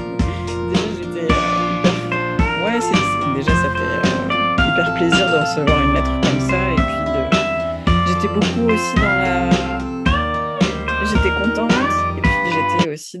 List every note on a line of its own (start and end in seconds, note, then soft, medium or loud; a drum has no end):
0.00 0.19 A#2 medium
0.00 0.74 F3 medium
0.00 1.01 D4 medium
0.00 0.20 F4 medium
0.00 0.47 A#4 medium
0.00 0.97 D5 medium
0.19 1.05 F1 medium
0.19 1.26 A#2 medium
0.19 1.27 F4 medium
0.19 kick loud
0.19 closed hi-hat medium
0.47 1.27 A#4 medium
0.47 closed hi-hat medium
0.74 1.83 F3 medium
0.74 snare loud
0.74 closed hi-hat medium
1.03 1.26 D4 medium
1.29 1.72 A#1 medium
1.29 2.39 A#2 medium
1.29 2.11 D4 medium
1.29 2.11 D5 medium
1.29 kick loud
1.29 crash loud
1.57 2.66 F4 medium
1.84 2.31 A#1 medium
1.84 3.48 F3 medium
1.84 snare loud
1.84 open hi-hat medium
2.12 2.66 D4 medium
2.12 2.40 C5 medium
2.39 2.86 A1 medium
2.39 2.76 A#4 medium
2.39 kick loud
2.39 open hi-hat medium
2.67 2.81 D4 medium
2.76 2.90 A4 medium
2.81 3.49 F4 soft
2.94 3.40 G1 medium
2.94 3.21 D3 medium
2.94 3.32 D5 medium
2.94 snare loud
2.94 open hi-hat medium
3.21 3.49 D#3 medium
3.48 3.91 F1 medium
3.48 5.68 F3 medium
3.48 4.30 F4 medium
3.48 3.74 C5 loud
3.48 kick loud
3.48 open hi-hat medium
3.75 4.85 A4 medium
3.75 4.27 C5 loud
4.03 4.50 G1 medium
4.03 5.12 C4 medium
4.03 snare loud
4.03 open hi-hat medium
4.30 5.65 F4 medium
4.30 4.56 D5 medium
4.58 5.05 A1 medium
4.58 5.67 C3 medium
4.58 5.11 F5 loud
4.58 kick loud
4.58 open hi-hat medium
4.86 5.13 A4 medium
5.12 5.59 A#1 medium
5.12 5.69 C4 medium
5.12 5.27 G4 medium
5.12 5.51 F5 loud
5.12 snare loud
5.12 open hi-hat medium
5.27 5.40 A4 medium
5.41 5.65 A4 medium
5.67 6.11 C2 medium
5.67 6.78 C3 medium
5.67 6.50 C4 medium
5.67 6.46 D5 loud
5.67 kick loud
5.67 open hi-hat soft
5.96 7.05 E4 medium
6.23 6.69 C2 medium
6.23 7.84 G3 medium
6.23 snare loud
6.23 open hi-hat soft
6.49 7.84 C4 medium
6.49 6.78 C5 medium
6.77 7.24 D2 medium
6.77 7.87 G2 medium
6.77 7.28 E5 loud
6.77 kick loud
6.77 open hi-hat medium
7.06 7.84 E4 medium
7.32 7.79 E2 medium
7.32 7.59 D3 medium
7.32 7.70 E5 loud
7.32 snare loud
7.32 open hi-hat medium
7.60 7.87 E3 medium
7.87 8.73 F2 medium
7.87 10.06 F3 medium
7.87 8.69 F4 soft
7.87 8.38 D5 medium
7.87 kick loud
7.87 open hi-hat medium
8.15 9.24 A4 medium
8.42 9.50 C4 medium
8.42 snare loud
8.42 open hi-hat medium
8.69 10.03 F4 medium
8.69 8.97 C5 medium
8.96 9.82 C2 medium
8.96 10.05 C3 medium
8.96 9.75 F5 loud
8.96 kick loud
8.96 open hi-hat medium
9.25 9.50 A4 medium
9.51 10.03 C4 medium
9.51 9.78 A4 medium
9.51 snare loud
9.51 open hi-hat medium
9.79 10.03 A4 medium
10.06 10.49 D#2 medium
10.06 12.21 D#3 medium
10.06 10.87 A#3 medium
10.06 10.62 D5 loud
10.06 kick loud
10.06 open hi-hat medium
10.34 11.43 D#4 medium
10.60 11.07 D2 medium
10.60 11.70 G3 medium
10.60 10.84 C5 loud
10.60 snare loud
10.60 open hi-hat soft
10.88 12.25 A#3 medium
10.88 11.13 C5 medium
11.15 11.62 D#2 medium
11.15 12.22 A#2 medium
11.15 11.72 A#4 medium
11.15 kick loud
11.15 open hi-hat medium
11.44 11.97 D#4 medium
11.70 12.16 F2 medium
11.70 12.57 G3 medium
11.70 12.86 G4 medium
11.70 12.08 D5 loud
11.70 snare loud
11.70 open hi-hat medium
11.98 12.22 D#4 medium
12.24 12.86 G2 medium
12.24 12.86 B3 medium
12.24 12.50 B4 loud
12.24 kick loud
12.24 open hi-hat medium
12.52 12.86 F4 medium
12.52 12.86 B4 medium
12.79 12.86 G3 medium
12.79 snare loud
12.79 open hi-hat medium